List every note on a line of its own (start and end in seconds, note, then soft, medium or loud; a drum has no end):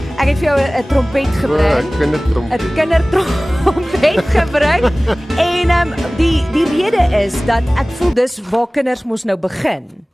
0.00 0.20 E2 medium
0.00 0.20 E3 loud
0.09 0.21 E2 medium
0.09 0.21 B2 medium
0.09 0.23 B3 soft
0.09 0.22 E4 medium
0.09 0.17 B4 medium
0.09 0.17 E5 medium
0.09 0.18 G#5 loud
0.09 muted upright bass stroke medium
0.09 ride medium
0.21 0.41 E2 medium
0.21 0.55 F#2 loud
0.21 0.43 G#2 loud
0.21 0.41 B2 medium
0.21 0.34 B4 loud
0.21 0.35 E5 loud
0.21 0.35 G#5 loud
0.21 kick loud
0.21 snare soft
0.21 ride medium
0.43 0.55 E2 medium
0.43 0.55 B2 medium
0.43 0.51 B4 medium
0.43 0.51 E5 medium
0.43 0.51 G#5 loud
0.43 muted upright bass stroke medium
0.43 ride medium
0.55 0.75 E2 medium
0.55 0.77 E2 medium
0.55 0.89 G#2 loud
0.55 0.75 C#3 medium
0.55 0.68 B4 medium
0.55 0.68 E5 medium
0.55 0.69 G#5 loud
0.55 snare loud
0.55 ride loud
0.76 0.88 E2 medium
0.76 0.89 B2 medium
0.76 0.84 B4 loud
0.76 0.85 E5 medium
0.76 0.85 G#5 loud
0.76 muted upright bass stroke medium
0.76 ride medium
0.89 1.09 A2 medium
0.89 1.11 A2 loud
0.89 1.56 A2 medium
0.89 1.09 E3 loud
0.89 1.13 E4 loud
0.89 1.02 C#5 loud
0.89 1.02 E5 medium
0.89 1.03 A5 loud
0.89 kick loud
0.89 ride medium
1.10 1.22 A2 medium
1.10 1.23 E3 medium
1.10 1.25 F#4 medium
1.10 1.18 C#5 medium
1.10 1.19 E5 medium
1.10 1.19 A5 medium
1.10 muted upright bass stroke medium
1.10 ride medium
1.24 1.45 F#2 medium
1.24 1.43 A2 medium
1.24 1.44 E3 medium
1.24 1.43 F#3 loud
1.24 1.45 A3 medium
1.24 1.45 C#4 medium
1.24 1.44 E4 loud
1.24 1.44 A4 loud
1.24 1.36 C#5 medium
1.24 1.37 E5 medium
1.24 1.37 A5 medium
1.24 kick medium
1.24 snare loud
1.24 ride medium
1.44 1.56 A2 medium
1.44 1.56 E3 medium
1.44 1.58 C#4 soft
1.44 1.57 E4 medium
1.44 1.90 B4 medium
1.44 1.52 C#5 medium
1.44 1.53 E5 medium
1.44 1.53 A5 medium
1.44 muted upright bass stroke medium
1.44 ride medium
1.57 1.78 E2 medium
1.57 2.23 E2 medium
1.57 1.76 A2 medium
1.57 1.77 E3 medium
1.57 1.70 C#5 medium
1.57 1.70 E5 medium
1.57 1.71 A5 loud
1.57 kick loud
1.57 snare medium
1.69 snare medium
1.78 1.90 A2 medium
1.78 1.91 E3 medium
1.78 1.86 C#5 medium
1.78 1.87 A5 medium
1.78 muted upright bass stroke medium
1.78 snare medium
1.91 2.12 C#2 medium
1.91 2.10 A2 medium
1.91 2.11 E3 loud
1.91 2.11 F#3 loud
1.91 2.12 A3 loud
1.91 2.12 C#4 medium
1.91 2.11 E4 loud
1.91 2.12 B4 loud
1.91 2.04 C#5 medium
1.91 2.04 E5 medium
1.91 2.04 A5 medium
1.91 snare medium
2.03 snare loud
2.12 2.24 A2 medium
2.12 2.24 E3 medium
2.12 2.26 C#4 soft
2.12 2.25 E4 medium
2.12 2.25 A4 medium
2.12 2.20 C#5 medium
2.12 2.20 E5 medium
2.12 2.20 A5 medium
2.12 muted upright bass stroke medium
2.12 snare medium
2.25 2.46 A1 loud
2.25 2.90 A2 medium
2.25 2.44 A2 medium
2.25 2.45 E3 loud
2.25 kick loud
2.25 crash medium
2.46 2.58 A2 medium
2.46 2.58 E3 medium
2.46 muted upright bass stroke medium
2.46 ride medium
2.58 2.80 G#1 medium
2.58 2.78 A2 medium
2.58 2.79 E3 medium
2.58 2.79 F#3 medium
2.58 2.80 A3 medium
2.58 2.80 C#4 loud
2.58 2.79 E4 medium
2.58 2.79 A4 loud
2.58 snare loud
2.58 ride medium
2.80 2.91 A2 medium
2.80 2.92 E3 medium
2.80 2.93 C#4 soft
2.80 2.92 E4 medium
2.80 2.95 G4 medium
2.80 muted upright bass stroke medium
2.80 ride medium
2.92 3.13 A1 medium
2.92 3.58 E2 loud
2.92 3.12 A2 medium
2.92 3.12 E3 medium
2.92 3.17 A4 medium
2.92 kick loud
2.92 ride medium
3.14 3.26 A2 medium
3.14 3.26 E3 medium
3.14 3.29 G4 medium
3.14 muted upright bass stroke medium
3.14 ride medium
3.26 3.47 B1 medium
3.26 3.46 A2 medium
3.26 3.47 E3 loud
3.26 3.46 F#3 loud
3.26 3.47 A3 medium
3.26 3.48 C#4 medium
3.26 3.48 E4 medium
3.26 3.46 E4 loud
3.26 snare loud
3.26 ride loud
3.47 3.60 A2 medium
3.47 3.60 E3 medium
3.47 3.63 C4 medium
3.47 3.61 C#4 soft
3.47 3.60 E4 medium
3.47 muted upright bass stroke medium
3.47 kick medium
3.47 ride medium
3.61 3.81 C#2 medium
3.61 3.80 A2 medium
3.61 4.26 A2 medium
3.61 3.80 E3 loud
3.61 3.81 E4 medium
3.61 kick loud
3.61 ride medium
3.82 3.93 A2 medium
3.82 3.94 E3 medium
3.82 3.94 C4 medium
3.82 muted upright bass stroke medium
3.82 snare soft
3.82 ride medium
3.93 4.15 D2 medium
3.93 4.13 A2 medium
3.93 4.14 E3 medium
3.93 4.14 F#3 loud
3.93 4.15 A3 medium
3.93 4.15 C#4 medium
3.93 4.14 E4 medium
3.93 snare loud
3.93 ride medium
4.15 4.26 A2 medium
4.15 4.27 E3 medium
4.15 4.49 A3 medium
4.15 4.29 C#4 soft
4.15 4.28 E4 medium
4.15 muted upright bass stroke medium
4.15 ride medium
4.27 4.93 E2 medium
4.27 4.48 E2 loud
4.27 4.47 A2 medium
4.27 4.47 E3 medium
4.27 kick loud
4.27 ride medium
4.48 4.60 A2 medium
4.48 4.61 E3 medium
4.48 muted upright bass stroke soft
4.48 ride medium
4.61 4.83 C#2 loud
4.61 4.81 A2 medium
4.61 4.82 E3 medium
4.61 4.81 F#3 medium
4.61 4.82 A3 loud
4.61 4.83 C#4 loud
4.61 4.81 E4 loud
4.61 snare loud
4.61 ride medium
4.82 4.94 A2 medium
4.82 4.94 E3 medium
4.82 4.96 C#4 soft
4.82 4.95 E4 medium
4.82 muted upright bass stroke medium
4.82 kick medium
4.82 ride medium
4.95 5.16 D2 loud
4.95 5.15 D3 medium
4.95 5.28 D3 medium
4.95 5.15 A3 loud
4.95 kick loud
4.95 ride medium
5.16 5.28 D3 medium
5.16 5.28 A3 medium
5.16 muted upright bass stroke medium
5.16 ride medium
5.29 5.50 E2 medium
5.29 5.49 D3 medium
5.29 5.50 D3 medium
5.29 5.50 A3 medium
5.29 5.49 B3 loud
5.29 5.51 D4 medium
5.29 5.49 F#4 loud
5.29 5.50 A4 loud
5.29 snare loud
5.29 ride medium
5.50 5.62 D3 medium
5.50 5.62 A3 medium
5.50 5.64 D4 soft
5.50 5.63 F#4 medium
5.50 5.63 A4 medium
5.50 muted upright bass stroke medium
5.50 ride medium
5.63 5.84 F#2 medium
5.63 6.29 A2 medium
5.63 5.83 D3 medium
5.63 5.83 A3 medium
5.63 5.84 A4 medium
5.63 kick loud
5.63 ride loud
5.85 5.96 D3 medium
5.85 5.97 A3 medium
5.85 5.98 A4 medium
5.85 muted upright bass stroke medium
5.85 ride medium
5.96 6.18 D2 loud
5.96 6.18 D3 loud
5.96 6.17 D3 medium
5.96 6.18 A3 medium
5.96 6.17 B3 loud
5.96 6.18 D4 loud
5.96 6.18 E4 medium
5.96 6.16 F#4 loud
5.96 snare loud
5.96 ride medium
6.18 6.30 D3 medium
6.18 6.31 A3 medium
6.18 6.33 C4 medium
6.18 6.32 D4 soft
6.18 6.30 F#4 medium
6.18 muted upright bass stroke medium
6.18 kick medium
6.18 ride medium
6.31 6.51 E2 medium
6.31 6.97 E2 medium
6.31 6.52 E2 loud
6.31 6.51 B2 medium
6.31 6.52 E4 medium
6.31 kick loud
6.31 ride medium
6.53 6.64 E2 medium
6.53 6.64 B2 medium
6.53 6.67 C4 loud
6.53 muted upright bass stroke medium
6.53 snare soft
6.53 ride medium
6.64 6.85 E1 medium
6.64 6.84 E2 medium
6.64 6.85 C#3 medium
6.64 6.85 D3 medium
6.64 6.86 G3 medium
6.64 6.86 G#3 loud
6.64 6.86 B3 medium
6.64 6.85 E4 loud
6.64 snare loud
6.64 ride medium
6.86 6.98 E2 medium
6.86 6.98 B2 medium
6.86 7.20 E3 medium
6.86 7.00 B3 soft
6.86 6.99 E4 medium
6.86 muted upright bass stroke soft
6.86 ride medium
6.99 7.20 F#1 medium
6.99 7.18 E2 medium
6.99 7.65 B2 loud
6.99 7.19 B2 medium
6.99 kick loud
6.99 ride loud
7.21 7.31 E2 medium
7.21 7.32 B2 medium
7.21 muted upright bass stroke medium
7.21 ride medium
7.32 7.54 G#1 medium
7.32 7.52 E2 medium
7.32 7.52 C#3 loud
7.32 7.53 D3 loud
7.32 7.54 G#3 medium
7.32 7.54 B3 loud
7.32 7.53 E4 loud
7.32 snare loud
7.32 ride medium
7.54 7.66 E2 medium
7.54 7.66 B2 medium
7.54 7.68 B3 medium
7.54 7.67 E4 medium
7.54 muted upright bass stroke medium
7.54 kick medium
7.54 ride medium
7.66 7.87 A1 loud
7.66 7.86 A2 medium
7.66 8.13 A2 medium
7.66 7.86 E3 medium
7.66 7.80 C#5 loud
7.66 7.80 E5 loud
7.66 7.80 A5 loud
7.66 kick loud
7.66 ride medium
7.88 8.00 A2 medium
7.88 8.00 E3 medium
7.88 7.96 C#5 medium
7.88 7.96 E5 medium
7.88 7.96 A5 loud
7.88 muted upright bass stroke medium
7.88 snare soft
7.88 ride medium
8.00 8.13 B1 medium
8.00 8.13 A2 medium
8.00 8.13 E3 medium
8.00 8.13 F#3 loud
8.00 8.13 A3 medium
8.00 8.13 C#4 medium
8.00 8.13 E4 medium
8.00 8.13 C#5 medium
8.00 8.13 E5 medium
8.00 8.13 A5 loud
8.00 snare loud
8.00 ride medium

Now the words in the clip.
Ek het vir jou 'n trompet O, 'n gebring. 'n kindertrompet. kindertrompet gebring. en um, die die rede is dat ek voel dis waar kinders mos nou begin